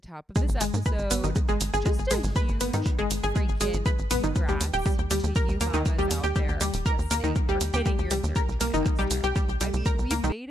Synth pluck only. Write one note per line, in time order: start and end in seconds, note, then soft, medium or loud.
0.36 0.42 G#3 medium
0.61 0.64 G#3 medium
0.86 0.95 B4 medium
1.11 1.14 B3 medium
1.24 1.32 D#3 medium
1.49 1.57 G#3 loud
1.74 1.77 G#4 medium
1.86 1.92 G#3 medium
2.11 2.14 G#3 medium
2.36 2.45 B4 medium
2.61 2.64 B3 medium
2.74 2.82 D#3 medium
2.99 3.07 G#3 loud
3.24 3.27 G#4 medium
3.36 3.42 G#3 medium
3.61 3.64 G#3 medium
3.86 3.95 B4 medium
4.11 4.14 B3 medium
4.24 4.32 D#3 medium
4.49 4.57 G3 medium
4.74 4.77 G4 medium
4.86 4.92 G3 medium
5.11 5.14 G3 medium
5.36 5.45 A#4 medium
5.61 5.64 A#3 medium
5.74 5.82 D#3 medium
5.98 6.07 G3 loud
6.24 6.27 G4 medium
6.36 6.42 G3 medium
6.61 6.64 G3 medium
6.86 6.95 A#4 medium
7.11 7.14 A#3 medium
7.24 7.32 D#3 medium
7.49 7.57 G3 loud
7.74 7.77 G4 medium
7.86 7.92 G3 medium
8.11 8.14 G3 medium
8.36 8.45 A#4 medium
8.61 8.64 A#3 medium
8.74 8.82 D#3 medium
8.99 9.07 G3 loud
9.24 9.27 G4 medium
9.36 9.42 G3 medium
9.61 9.64 G3 medium
9.86 9.95 A#4 medium
10.11 10.14 A#3 medium
10.24 10.32 D#3 medium